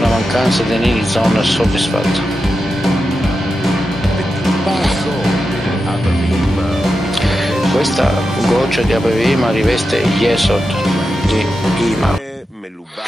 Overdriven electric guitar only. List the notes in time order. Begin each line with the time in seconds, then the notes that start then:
Already playing: A#3
0.04 G2 D3 G3
0.44 A#2 F3 A#3
0.85 G2 D3 G3
1.24 F2 C3 F3
1.64 G2 D3 G3
2.04 A#2 F3 A#3
2.43 G2 D3 G3
2.83 F2 C3 F3
3.23 G2 D3 G3
3.63 A#2 F3 A#3
4.03 G2 D3 G3
4.43 F3 C4 F4
4.84 G2 D3 G3
5.23 A#2 F3 A#3
5.63 G2 D3 G3
6.03 F3 C4 F4
6.43 G2 D3 G3
6.83 A#2 F3 A#3
7.23 G2 D3 G3
7.63 F2 C3 F3
8.04 G2 D3 G3
8.43 A#2 F3 A#3
8.84 G2 D3 G3
9.23 F2 C3 F3
9.63 G2 D3 G3
10.03 A#2 F3 A#3
10.43 G2 D3 G3
10.83 F3 C4 F4
11.22 G2 D3 G3
11.63 A#2 F3 A#3
12.03 G2 D3 G3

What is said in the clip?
la mancanza di Neidi Zon è soddisfatta. Questa goccia di Abba e Ima riveste Yesod di Ima.